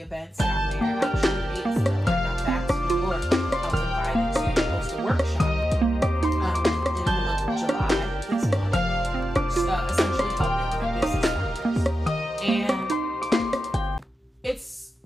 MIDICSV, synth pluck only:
0, 0, Header, 1, 2, 480
1, 0, Start_track
1, 0, Key_signature, -2, "minor"
1, 0, Tempo, 416667
1, 462, Time_signature, 4, 2, 24, 8
1, 16110, End_track
2, 0, Start_track
2, 0, Title_t, "Synth pluck"
2, 0, Program_c, 0, 84
2, 457, Note_on_c, 0, 55, 92
2, 935, Note_on_c, 0, 58, 88
2, 1177, Note_on_c, 0, 62, 86
2, 1422, Note_on_c, 0, 67, 97
2, 1659, Note_off_c, 0, 55, 0
2, 1889, Note_off_c, 0, 58, 0
2, 1903, Note_on_c, 0, 58, 96
2, 2379, Note_off_c, 0, 62, 0
2, 2382, Note_off_c, 0, 58, 0
2, 2382, Note_off_c, 0, 67, 0
2, 2383, Note_on_c, 0, 53, 99
2, 2853, Note_on_c, 0, 60, 82
2, 3102, Note_on_c, 0, 62, 91
2, 3338, Note_on_c, 0, 65, 99
2, 3582, Note_off_c, 0, 53, 0
2, 3808, Note_off_c, 0, 60, 0
2, 3821, Note_on_c, 0, 60, 91
2, 4300, Note_off_c, 0, 65, 0
2, 4302, Note_off_c, 0, 60, 0
2, 4302, Note_off_c, 0, 62, 0
2, 4306, Note_on_c, 0, 51, 101
2, 4784, Note_on_c, 0, 58, 91
2, 5024, Note_on_c, 0, 63, 84
2, 5263, Note_on_c, 0, 75, 93
2, 5504, Note_off_c, 0, 51, 0
2, 5726, Note_off_c, 0, 58, 0
2, 5740, Note_on_c, 0, 58, 88
2, 6217, Note_on_c, 0, 51, 88
2, 6221, Note_off_c, 0, 58, 0
2, 6223, Note_off_c, 0, 63, 0
2, 6223, Note_off_c, 0, 75, 0
2, 6700, Note_on_c, 0, 58, 98
2, 6936, Note_on_c, 0, 60, 86
2, 7177, Note_on_c, 0, 63, 100
2, 7419, Note_off_c, 0, 51, 0
2, 7644, Note_off_c, 0, 58, 0
2, 7658, Note_on_c, 0, 58, 99
2, 8137, Note_on_c, 0, 55, 92
2, 8139, Note_off_c, 0, 60, 0
2, 8139, Note_off_c, 0, 63, 0
2, 8140, Note_off_c, 0, 58, 0
2, 8615, Note_on_c, 0, 58, 88
2, 8856, Note_on_c, 0, 62, 84
2, 9102, Note_on_c, 0, 67, 101
2, 9339, Note_off_c, 0, 55, 0
2, 9569, Note_off_c, 0, 58, 0
2, 9583, Note_on_c, 0, 58, 96
2, 10059, Note_off_c, 0, 62, 0
2, 10062, Note_off_c, 0, 58, 0
2, 10062, Note_off_c, 0, 67, 0
2, 10062, Note_on_c, 0, 53, 101
2, 10533, Note_on_c, 0, 60, 83
2, 10782, Note_on_c, 0, 62, 94
2, 11018, Note_on_c, 0, 65, 95
2, 11262, Note_off_c, 0, 53, 0
2, 11488, Note_off_c, 0, 60, 0
2, 11501, Note_on_c, 0, 60, 88
2, 11980, Note_off_c, 0, 65, 0
2, 11981, Note_off_c, 0, 60, 0
2, 11982, Note_off_c, 0, 62, 0
2, 11985, Note_on_c, 0, 51, 99
2, 12463, Note_on_c, 0, 58, 94
2, 12702, Note_on_c, 0, 63, 82
2, 12943, Note_on_c, 0, 75, 93
2, 13183, Note_off_c, 0, 51, 0
2, 13406, Note_off_c, 0, 58, 0
2, 13420, Note_on_c, 0, 58, 89
2, 13896, Note_on_c, 0, 51, 90
2, 13901, Note_off_c, 0, 58, 0
2, 13902, Note_off_c, 0, 63, 0
2, 13902, Note_off_c, 0, 75, 0
2, 14380, Note_on_c, 0, 58, 94
2, 14616, Note_on_c, 0, 60, 82
2, 14858, Note_on_c, 0, 63, 95
2, 15099, Note_off_c, 0, 51, 0
2, 15324, Note_off_c, 0, 58, 0
2, 15337, Note_on_c, 0, 58, 100
2, 15819, Note_off_c, 0, 60, 0
2, 15820, Note_off_c, 0, 58, 0
2, 15820, Note_off_c, 0, 63, 0
2, 16110, End_track
0, 0, End_of_file